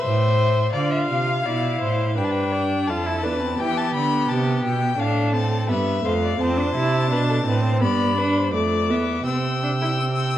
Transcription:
0.00 0.73 A2 medium
0.00 0.72 C5 loud
0.00 0.71 E5 medium
0.73 1.08 D3 medium
0.73 1.42 F4 medium
0.73 0.93 D5 medium
0.73 2.19 F5 medium
0.91 1.07 E5 medium
1.08 1.45 C3 medium
1.08 1.47 F5 medium
1.45 1.81 B2 medium
1.45 2.16 E4 medium
1.45 1.81 D5 medium
1.81 2.19 A2 medium
1.81 2.16 C5 medium
2.17 2.90 G2 medium
2.17 2.91 D4 medium
2.17 2.54 B4 medium
2.17 2.26 G5 medium
2.24 2.33 A5 medium
2.31 2.89 G5 medium
2.52 2.89 D5 medium
2.87 3.25 F2 medium
2.87 3.08 F4 medium
2.87 3.24 A4 medium
2.87 3.61 A5 medium
3.06 3.25 E4 medium
3.23 3.59 E2 medium
3.23 3.43 D4 medium
3.23 3.58 B4 medium
3.41 3.58 C4 medium
3.58 3.93 E3 medium
3.58 4.96 B3 medium
3.58 4.96 G4 medium
3.58 3.79 G5 medium
3.77 3.94 A5 medium
3.94 4.28 D3 medium
3.94 4.30 B5 medium
4.29 4.63 C3 medium
4.29 4.64 A5 medium
4.64 4.98 B2 medium
4.64 5.01 G5 medium
4.98 5.67 A2 medium
4.98 5.35 D4 medium
4.98 5.67 A4 medium
4.98 5.33 F5 medium
5.33 5.70 C4 medium
5.33 5.68 A5 medium
5.68 6.03 G2 medium
5.68 6.03 B3 medium
5.68 6.04 B4 medium
5.68 6.06 E5 medium
6.04 6.39 F2 medium
6.04 6.39 A3 medium
6.04 6.12 C5 medium
6.04 6.42 F5 medium
6.23 6.40 D5 medium
6.40 6.75 F2 medium
6.40 6.59 C4 medium
6.40 7.10 C5 medium
6.40 7.81 A5 medium
6.57 6.74 D4 medium
6.75 7.12 C3 medium
6.75 7.10 E4 medium
7.10 7.45 B2 medium
7.10 7.45 D4 medium
7.10 7.19 B4 medium
7.30 7.36 A4 medium
7.46 7.83 A2 medium
7.46 7.82 C4 medium
7.46 7.64 B4 medium
7.65 7.82 C5 medium
7.81 8.54 G2 medium
7.81 8.17 B3 medium
7.81 8.20 D5 medium
7.81 8.52 B5 medium
8.18 8.53 D4 medium
8.18 8.39 B4 medium
8.37 8.54 C5 medium
8.53 8.91 F2 medium
8.53 8.92 A3 medium
8.53 8.93 D5 medium
8.53 9.25 D6 medium
8.89 9.25 E2 medium
8.89 9.26 B3 medium
8.89 9.26 E5 medium
9.26 10.38 C3 medium
9.26 9.62 C4 medium
9.26 10.38 G5 medium
9.26 10.38 E6 medium
9.63 9.70 D4 medium
9.82 9.89 E4 medium
9.99 10.37 C4 medium

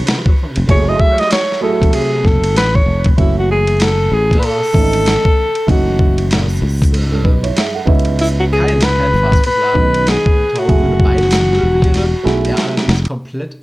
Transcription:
0.07 snare loud
0.07 hi-hat pedal soft
0.07 ride medium
0.26 kick medium
0.56 0.67 F1 medium
0.56 ride medium
0.68 0.94 F#1 loud
0.68 0.81 F#3 medium
0.68 0.82 A3 medium
0.68 0.82 E4 medium
0.68 0.82 G#4 medium
0.68 0.90 C#5 loud
0.68 kick loud
0.68 ride medium
0.87 1.39 F#3 medium
0.87 1.40 A3 medium
0.87 1.40 E4 medium
0.87 1.40 G#4 medium
0.87 1.02 D#5 loud
1.00 1.22 E5 loud
1.00 kick medium
1.18 1.32 D#5 loud
1.18 snare soft
1.18 ride medium
1.31 1.61 C#5 loud
1.31 snare loud
1.31 hi-hat pedal medium
1.31 ride medium
1.52 snare soft
1.61 2.50 F#3 medium
1.61 2.50 A3 medium
1.61 2.50 E4 medium
1.61 1.70 G#4 medium
1.61 1.96 A4 medium
1.69 2.54 F#4 medium
1.82 1.91 E1 medium
1.82 kick medium
1.82 ride medium
1.93 2.28 G#4 medium
1.93 ride medium
2.25 2.55 F#1 medium
2.25 2.57 A4 medium
2.25 kick medium
2.25 snare soft
2.44 ride medium
2.55 2.81 A1 medium
2.55 2.77 B4 loud
2.55 snare loud
2.55 hi-hat pedal soft
2.55 ride medium
2.75 3.07 C#5 medium
2.75 kick medium
2.86 3.12 F1 loud
3.04 kick medium
3.04 ride medium
3.17 4.08 F#1 medium
3.17 4.06 E3 medium
3.17 4.06 A3 medium
3.17 4.06 C#4 medium
3.17 3.37 E4 medium
3.17 4.07 F#4 medium
3.17 kick loud
3.17 ride medium
3.39 3.50 F#4 medium
3.51 3.85 G#4 loud
3.67 ride medium
3.80 4.15 A4 loud
3.80 snare loud
3.80 hi-hat pedal medium
3.80 ride medium
4.12 4.37 A1 medium
4.12 4.41 G#4 medium
4.31 kick medium
4.31 ride medium
4.39 4.47 B4 medium
4.39 ride medium
4.45 5.69 A4 loud
4.73 5.16 G#1 medium
4.73 5.39 E3 medium
4.73 5.40 A3 medium
4.73 5.40 C#4 medium
4.73 4.83 D4 medium
4.73 kick medium
4.81 5.43 D#4 medium
4.93 ride medium
5.06 snare loud
5.06 hi-hat pedal soft
5.06 ride medium
5.25 kick medium
5.55 ride soft
5.67 6.58 F#1 medium
5.67 6.56 E3 medium
5.67 6.56 A3 medium
5.67 6.56 C#4 medium
5.67 6.56 D#4 medium
5.67 6.28 F#4 medium
5.67 kick loud
5.67 ride medium
5.99 kick medium
6.18 ride medium
6.31 snare loud
6.31 hi-hat pedal medium
6.31 ride medium
6.62 7.25 C#2 loud
6.82 kick medium
6.82 ride medium
6.94 ride medium
7.12 7.24 C#4 medium
7.12 7.24 A4 medium
7.25 7.50 B1 medium
7.25 7.43 D#4 medium
7.25 7.43 B4 medium
7.25 kick medium
7.43 7.55 E4 medium
7.43 7.55 C#5 medium
7.43 ride medium
7.56 7.74 G#4 medium
7.56 7.74 E5 medium
7.56 snare loud
7.56 hi-hat pedal soft
7.56 ride medium
7.75 8.05 A4 medium
7.75 8.05 F#5 medium
7.85 9.15 C#2 loud
7.85 8.88 B3 medium
7.85 8.88 C#4 medium
7.85 8.88 D#4 medium
7.85 8.89 E4 medium
7.85 kick loud
8.05 ride medium
8.19 8.29 E4 medium
8.19 ride medium
8.40 8.45 F#4 medium
8.53 8.85 G#4 loud
8.68 ride medium
8.81 9.45 B4 loud
8.81 snare loud
8.81 hi-hat pedal medium
8.81 ride medium
9.14 9.38 G#1 loud
9.32 kick medium
9.32 ride medium
9.44 10.11 B4 loud
9.44 ride medium
9.74 10.16 B1 medium
9.74 10.39 D#3 medium
9.74 10.40 B3 medium
9.74 10.40 C#4 medium
9.74 10.40 D#4 medium
9.74 kick medium
9.94 ride medium
10.07 10.61 G#4 medium
10.07 snare medium
10.07 hi-hat pedal soft
10.07 ride medium
10.26 kick medium
10.56 12.57 F#4 medium
10.56 ride medium
10.68 11.59 F#1 medium
10.68 11.56 F#3 medium
10.68 11.56 A3 medium
10.68 11.57 E4 medium
10.68 11.57 G#4 medium
10.68 kick loud
10.68 ride medium
11.00 kick medium
11.18 snare soft
11.18 ride medium
11.31 snare loud
11.31 hi-hat pedal medium
11.31 ride medium
11.53 snare soft
11.63 12.13 E1 medium
11.82 kick medium
11.82 ride medium
11.94 snare medium
11.94 ride medium
12.23 12.51 B1 medium
12.23 12.89 F#3 medium
12.23 12.90 A3 medium
12.23 12.90 E4 medium
12.23 12.90 G#4 medium
12.23 snare medium
12.45 ride medium
12.57 snare medium
12.57 hi-hat pedal soft
12.57 ride medium
12.77 snare medium
12.88 13.08 F1 medium
12.88 snare loud
13.05 ride medium

